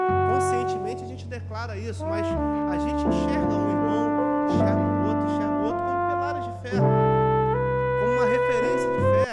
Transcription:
Already playing: grand piano A3 C#4 D4 E4, flugelhorn F#4
0.08 upright bass F#1
2.00 flugelhorn E4
2.31 upright bass D2
2.37 flugelhorn D4
3.05 grand piano F3 A3 C4 E4
3.42 upright bass G#1, grand piano F4
3.81 grand piano A4
4.18 grand piano C5
4.49 upright bass G1, grand piano F3
4.53 grand piano A3 B3
4.60 grand piano E5
5.70 flugelhorn F4
6.71 upright bass C2, grand piano G3
6.79 grand piano D4, flugelhorn A4
6.84 grand piano E4
7.54 flugelhorn B4
8.60 grand piano C4 E4 F#4
8.98 upright bass G1
9.02 flugelhorn C5

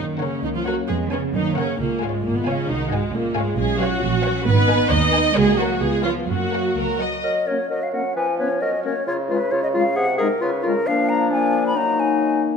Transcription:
Already playing: double bass section F#2, cello section D#3, french horn section A#3 C#4
0.18 cello section C#3, viola section C#4, violin section A#4 C#5 F#5
0.43 double bass section C#2, cello section D#3, viola section D#4
0.54 cello section F3, viola section F4
0.65 cello section F#3, viola section F#4, violin section A#4 C#5 F#5
0.88 double bass section F2, cello section G#3, french horn section B3, viola section G#4
1.11 cello section C#3, viola section C#4, violin section B4 C#5 G#5
1.34 double bass section F#2, cello section D#3, french horn section A#3, viola section D#4
1.56 cello section C#3, viola section C#4, violin section A#4 C#5 F#5
1.78 double bass section C#2, cello section A#2, french horn section G#3 F4, viola section A#3
2.01 cello section G#2, viola section G#3, violin section C#5 F5 G#5
2.24 double bass section G#1, cello section A#2, viola section A#3
2.34 cello section B2, viola section B3
2.46 cello section C#3, viola section C#4, violin section C#5 F5 G#5
2.68 double bass section C2, cello section D#3, viola section D#4, french horn section F#4
2.90 cello section G#2, viola section G#3, violin section D#5 F#5 G#5
3.13 double bass section C#2, cello section A#2, viola section A#3, french horn section F4
3.35 cello section G#2, viola section G#3, violin section C#5 F5 G#5
3.56 double bass section B1, cello section G#3, french horn section C#4, viola section G#4
3.79 cello section F#3, viola section F#4, violin section C#5 F5
4.01 double bass section A#1, french horn section F#4
4.23 violin section C#5 F#5
4.45 double bass section G#1, cello section B3, french horn section B3 D#4, viola section B4
4.68 violin section B4 D#5 G#5
4.90 double bass section D#2, cello section D#4, viola section D#5
5.12 violin section B4 D#5 G#5
5.34 double bass section C#2, cello section G#3, french horn section A#3 F#4, viola section G#4
5.57 cello section F#3, viola section F#4, violin section A#4 C#5 F#5
5.81 double bass section C#2, cello section G#3, french horn section B3 F4, viola section G#4
6.03 cello section F3, viola section F4, violin section B4 C#5 F5
6.27 double bass section F#2, cello section F#3, french horn section A#3 F#4, viola section F#4
6.52 violin section A#4 C#5 F#5
6.75 double bass section C#2, violin section A#4
7.00 violin section D#5 F#5
7.23 bassoon F#3, clarinet A#4, flute D#5
7.47 french horn section A#3 C#4, clarinet A#4, flute C#5
7.70 bassoon F#3, clarinet A#4, flute D#5
7.83 flute F5
7.93 french horn section A#3 C#4, clarinet A#4, flute F#5
8.16 bassoon F3, clarinet B4, flute G#5
8.39 french horn section B3 C#4, clarinet B4, flute C#5
8.61 bassoon F#3, clarinet A#4, flute D#5
8.84 french horn section A#3 C#4, clarinet A#4, flute C#5
9.07 bassoon C#3, clarinet F4, flute C#5
9.28 french horn section G#3 F4, clarinet F4, flute B4
9.51 bassoon C#3, clarinet F4, flute C#5
9.63 flute D#5
9.74 french horn section G#3 F4, clarinet F4, flute F5
9.96 bassoon C3, clarinet G#4, flute F#5
10.18 french horn section G#3 D#4, clarinet G#4, flute A#4
10.41 bassoon C#3, clarinet F4, flute B4
10.63 french horn section G#3 F4, clarinet F4, flute A#4
10.86 bassoon F3, french horn section A#3 D4, clarinet D4, flute F5
11.09 flute A#5
11.31 french horn section A#3 D4, flute G#5
11.67 flute B5
11.75 bassoon F#3, french horn section A#3 D#4, clarinet D#4, flute A#5
12.00 flute G#5

